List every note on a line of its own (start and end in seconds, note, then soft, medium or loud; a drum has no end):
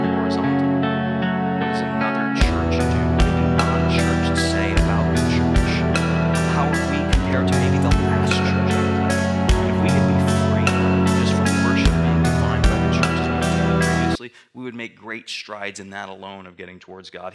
0.00 2.01 F#2 soft
0.00 2.37 C#3 soft
0.00 1.22 F#3 soft
0.00 2.37 F#3 soft
0.00 0.82 A3 soft
0.00 2.36 A3 soft
0.00 1.62 C#4 soft
0.00 7.09 F#4 soft
0.44 2.41 C#3 soft
0.83 1.60 A3 soft
1.22 2.43 F#3 soft
1.61 2.41 A3 soft
2.01 2.41 C#4 soft
2.40 4.38 E2 soft
2.40 4.73 E2 medium
2.40 7.10 E3 soft
2.40 7.10 G3 soft
2.40 4.75 B3 soft
2.40 kick medium
2.40 closed hi-hat soft
2.79 4.77 B2 soft
2.79 closed hi-hat soft
3.19 3.97 G3 soft
3.19 kick soft
3.19 closed hi-hat soft
3.58 5.56 E3 soft
3.58 cross-stick medium
3.58 closed hi-hat soft
3.98 5.53 G3 medium
3.98 closed hi-hat soft
4.37 6.35 E4 soft
4.37 closed hi-hat soft
4.76 6.74 E2 medium
4.76 7.09 E2 soft
4.76 7.11 A3 soft
4.76 kick medium
4.76 closed hi-hat medium
5.15 7.13 B2 soft
5.15 closed hi-hat soft
5.54 6.32 G3 soft
5.54 kick soft
5.54 closed hi-hat soft
5.94 7.13 E3 soft
5.94 cross-stick medium
5.94 closed hi-hat medium
6.34 7.13 G3 soft
6.34 closed hi-hat soft
6.73 7.13 E4 soft
6.73 closed hi-hat soft
7.11 9.10 F#2 soft
7.11 9.45 F#2 medium
7.11 11.80 C#3 medium
7.11 11.81 F#3 medium
7.11 11.81 A3 soft
7.11 9.47 F#4 medium
7.11 kick medium
7.11 closed hi-hat soft
7.52 9.49 C#3 soft
7.52 closed hi-hat soft
7.91 8.69 A3 medium
7.91 kick medium
7.91 closed hi-hat soft
8.31 10.67 F#3 soft
8.31 cross-stick medium
8.31 closed hi-hat soft
8.70 10.26 A3 medium
8.70 closed hi-hat soft
9.09 11.06 C#4 soft
9.09 closed hi-hat soft
9.48 11.45 F#2 medium
9.48 11.81 F#2 medium
9.48 11.83 E4 medium
9.48 kick medium
9.48 closed hi-hat medium
9.88 11.85 C#3 soft
9.88 closed hi-hat soft
10.28 11.05 A3 soft
10.28 closed hi-hat soft
10.67 11.88 F#3 soft
10.67 cross-stick medium
10.67 closed hi-hat soft
11.06 11.85 A3 medium
11.06 closed hi-hat soft
11.45 11.85 C#4 soft
11.45 closed hi-hat soft
11.85 13.82 E2 soft
11.85 14.15 E2 medium
11.85 14.15 E3 medium
11.85 14.15 G3 soft
11.85 14.15 B3 soft
11.85 14.15 F#4 medium
11.85 kick medium
11.85 closed hi-hat medium
12.24 14.15 B2 soft
12.24 closed hi-hat soft
12.64 13.40 G3 soft
12.64 kick soft
12.64 closed hi-hat soft
13.03 14.15 E3 medium
13.03 cross-stick medium
13.03 closed hi-hat medium
13.42 14.15 G3 medium
13.42 closed hi-hat soft
13.81 14.15 E4 soft
13.81 closed hi-hat soft